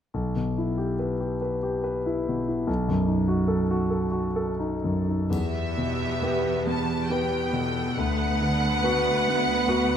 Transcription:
0.14 grand piano B1
0.36 grand piano B2
0.58 grand piano E4
0.78 grand piano G4
0.99 grand piano B4
1.20 grand piano G4
1.42 grand piano B4
1.63 grand piano G4
1.84 grand piano B4
2.06 grand piano E4
2.28 grand piano B2
2.48 grand piano E4
2.67 grand piano B1
2.88 grand piano F#2
3.07 grand piano D#4
3.28 grand piano F#4
3.48 grand piano A4
3.71 grand piano F#4
3.90 grand piano A4
4.11 grand piano F#4
4.36 grand piano A4
4.60 grand piano D#4
4.84 grand piano F#2
5.08 grand piano D#4
5.30 grand piano E2, cello section E2, viola section B3 G4, violin section E5, triangle
5.77 grand piano B2
6.22 grand piano B3 G4 B4
6.67 grand piano B3, violin section A5
7.10 grand piano B3 G4 B4, viola section B3 G4, violin section G5
7.52 grand piano B2, viola section A4
7.97 grand piano D2, cello section D2, viola section B3 B4, violin section F#5
8.41 grand piano D3
8.83 grand piano B3 F#4 B4
9.28 grand piano B3
9.68 grand piano B3 F#4 B4

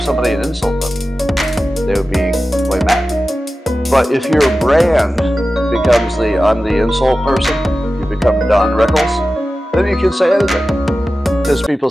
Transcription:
Already playing: 808-style bass A#1
0.06 grand piano D#4 D#5, closed hi-hat
0.25 grand piano C#4 C#5, closed hi-hat
0.44 closed hi-hat
0.62 808-style bass F#1, grand piano A#3 A#4, closed hi-hat
0.81 closed hi-hat, open hi-hat
0.86 closed hi-hat
0.91 closed hi-hat
0.96 closed hi-hat
1.01 closed hi-hat
1.19 grand piano C#4 C#5, closed hi-hat
1.29 808-style bass F#1, kick
1.38 grand piano D#4 D#5, clap, closed hi-hat
1.43 closed hi-hat
1.48 closed hi-hat
1.53 closed hi-hat
1.57 808-style bass F#1, grand piano C#4 C#5, kick, closed hi-hat
1.76 grand piano A#3 A#4, closed hi-hat
1.95 808-style bass F#1, closed hi-hat
2.14 808-style bass B1, grand piano D#4 D#5, kick, closed hi-hat
2.33 grand piano B3 B4, open hi-hat
2.52 grand piano C#4 C#5, closed hi-hat
2.59 closed hi-hat
2.65 closed hi-hat
2.71 grand piano D#4 D#5, closed hi-hat
2.81 808-style bass B1, kick
2.90 grand piano F4 F5, clap, closed hi-hat
3.09 grand piano D#4 D#5, closed hi-hat
3.28 grand piano C#4 C#5, closed hi-hat
3.47 closed hi-hat
3.66 808-style bass C#2, grand piano B3 B4, closed hi-hat
3.85 open hi-hat
4.04 closed hi-hat
4.23 grand piano C#4 C#5, closed hi-hat
4.33 808-style bass C#2, kick
4.42 grand piano D#4 D#5, clap, closed hi-hat
4.61 808-style bass C#2, grand piano C#4 C#5, kick, closed hi-hat
4.80 808-style bass C#2, grand piano A#3 A#4, kick, closed hi-hat
4.99 808-style bass C#2, closed hi-hat
5.18 808-style bass A#1, grand piano C#4 C#5, kick
5.37 grand piano A#3 A#4, synth bell F6
5.56 grand piano C#4 C#5, synth bell C#6
5.75 grand piano D#4 D#5, synth bell B5
5.85 808-style bass A#1, kick
5.94 grand piano F4 F5, synth bell A#5, clap
6.13 grand piano D#4 D#5
6.33 grand piano C#4 C#5
6.70 808-style bass F#1, grand piano A#3 A#4
6.89 synth bell B5
7.08 synth bell A#5
7.27 grand piano C#4 C#5, synth bell D#6
7.37 808-style bass F#1, kick
7.46 grand piano D#4 D#5, synth bell C#6, clap
7.65 808-style bass F#1, grand piano C#4 C#5, kick
7.83 grand piano A#3 A#4
8.03 808-style bass F#1
8.22 808-style bass B1, grand piano D#4 D#5, kick
8.41 grand piano B3 B4, synth bell F#6
8.60 grand piano C#4 C#5, synth bell D#6
8.79 grand piano D#4 D#5, synth bell C#6
8.88 808-style bass B1, kick
8.98 grand piano F4 F5, synth bell B5, clap
9.17 grand piano D#4 D#5
9.36 grand piano C#4 C#5
9.73 808-style bass C#2, grand piano B3 B4
9.93 synth bell D#6
10.12 synth bell C#6
10.31 grand piano C#4 C#5, synth bell F6
10.40 808-style bass C#2, kick
10.50 grand piano D#4 D#5, synth bell D#6, clap
10.69 808-style bass C#2, grand piano C#4 C#5, kick
10.88 808-style bass C#2, grand piano A#3 A#4, kick
11.07 808-style bass C#2
11.26 808-style bass A#1, grand piano C#4 C#5, kick, closed hi-hat
11.45 grand piano A#3 A#4, synth bell F6, open hi-hat

